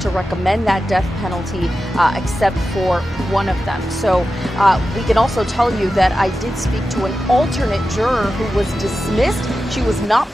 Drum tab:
CC |----------------|----------------|----------------|x---------------|
HH |x---x---x---x---|x---x---x---x---|x---x---x---x---|x---x---x---x---|
SD |----o-------o---|----o-------o-o-|----o-------o-o-|----o-o-----o---|
FT |----------------|----------------|---------------o|----------------|
BD |o-----o---o---o-|o-----o---o---o-|o-----o---o-----|o-----o---o---o-|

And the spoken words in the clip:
to recommend that death penalty, uh, except for one of them. So uh, we can also tell you that I did speak to an alternate juror who was dismissed. She was not